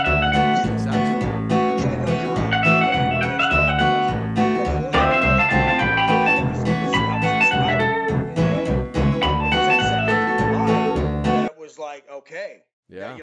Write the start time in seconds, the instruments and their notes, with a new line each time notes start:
0.04 upright bass D2, steel-string acoustic guitar D3, clean electric guitar E5
0.22 clean electric guitar F#5
0.32 steel-string acoustic guitar D3 A3 B3 F#4, clean electric guitar F#5
0.53 steel-string acoustic guitar B3 F#4, muted upright bass stroke
0.63 upright bass A1, steel-string acoustic guitar A2
0.91 steel-string acoustic guitar D3 A3 B3 F#4
1.10 steel-string acoustic guitar B3 F#4, muted upright bass stroke
1.21 upright bass A1, steel-string acoustic guitar A2
1.49 steel-string acoustic guitar E3 A3 C#4 F#4
1.68 steel-string acoustic guitar C#4 F#4, muted upright bass stroke
1.78 upright bass E1, steel-string acoustic guitar E2
2.07 steel-string acoustic guitar E3 A3 C#4 F#4
2.25 steel-string acoustic guitar C#4 F#4, muted upright bass stroke
2.36 upright bass A1, steel-string acoustic guitar A2
2.53 clean electric guitar F#5
2.63 steel-string acoustic guitar E3 A3 C#4 F#4, clean electric guitar E5
2.81 steel-string acoustic guitar C#4 F#4, clean electric guitar F#5, muted upright bass stroke
2.92 upright bass E1, steel-string acoustic guitar B2, clean electric guitar F#5
3.11 clean electric guitar E5
3.21 steel-string acoustic guitar C#3, clean electric guitar F#5
3.39 clean electric guitar F#5, muted upright bass stroke
3.50 upright bass D2, steel-string acoustic guitar D3, clean electric guitar E5
3.68 clean electric guitar F#5
3.79 steel-string acoustic guitar D3 A3 B3 F#4, clean electric guitar F#5
3.99 muted upright bass stroke
4.08 upright bass A1, steel-string acoustic guitar A2
4.36 steel-string acoustic guitar D3 A3 B3 F#4
4.55 steel-string acoustic guitar B3 F#4, muted upright bass stroke
4.65 upright bass D2, steel-string acoustic guitar D3
4.85 muted upright bass stroke
4.93 upright bass D2, steel-string acoustic guitar D3 A3 C4 F4, clean electric guitar C5 E5
5.11 steel-string acoustic guitar C4 F4, clean electric guitar C5 E5
5.21 upright bass C2, steel-string acoustic guitar A2, clean electric guitar C5 E5
5.38 clean electric guitar F5 A5, muted upright bass stroke
5.49 upright bass B1, steel-string acoustic guitar D3 A3 C4 F4, clean electric guitar F5 A5
5.67 steel-string acoustic guitar C4 F4, clean electric guitar F5 A5, muted upright bass stroke
5.78 upright bass A1, steel-string acoustic guitar A2, clean electric guitar G5 B5
5.97 clean electric guitar G5 B5
6.08 steel-string acoustic guitar E3 A3 C#4 F#4, clean electric guitar G5 B5
6.26 steel-string acoustic guitar C#4 F#4, clean electric guitar A5, muted upright bass stroke
6.36 upright bass E1, steel-string acoustic guitar E2
6.65 steel-string acoustic guitar E3 A3 C#4 F#4
6.84 steel-string acoustic guitar C#4 F#4, muted upright bass stroke
6.94 upright bass A1, steel-string acoustic guitar A2, clean electric guitar B5
7.13 clean electric guitar A5
7.22 steel-string acoustic guitar E3 A3 C#4 F#4, clean electric guitar F#5
7.41 steel-string acoustic guitar C#4 F#4, clean electric guitar A5, muted upright bass stroke
7.51 upright bass E1, steel-string acoustic guitar G2, clean electric guitar F#5
7.68 clean electric guitar E5
7.79 steel-string acoustic guitar F#2, clean electric guitar A4
7.99 muted upright bass stroke
8.08 upright bass E1, steel-string acoustic guitar E2
8.27 muted upright bass stroke
8.36 upright bass A1, steel-string acoustic guitar E3 G#3 C#4 E4
8.55 steel-string acoustic guitar C#4 E4, muted upright bass stroke
8.65 upright bass B1, steel-string acoustic guitar B2
8.85 muted upright bass stroke
8.94 upright bass C#2, steel-string acoustic guitar E3 G#3 C#4 E4
9.12 steel-string acoustic guitar C#4 E4
9.23 upright bass D2, steel-string acoustic guitar D3, clean electric guitar B5
9.40 clean electric guitar A5
9.51 steel-string acoustic guitar D3 A3 B3 F#4, clean electric guitar F#5
9.70 steel-string acoustic guitar B3 F#4, clean electric guitar A5, muted upright bass stroke
9.79 upright bass A1, steel-string acoustic guitar A2, clean electric guitar F#5
9.99 clean electric guitar E5
10.08 steel-string acoustic guitar D3 A3 B3 F#4, clean electric guitar A4
10.27 steel-string acoustic guitar B3 F#4, muted upright bass stroke
10.38 upright bass A1, steel-string acoustic guitar A2
10.67 steel-string acoustic guitar E3 A3 C#4 F#4
10.85 steel-string acoustic guitar C#4 F#4, muted upright bass stroke
10.95 upright bass D2, steel-string acoustic guitar D3
11.24 steel-string acoustic guitar D3 A3 B3 F#4
11.42 steel-string acoustic guitar B3 F#4, muted upright bass stroke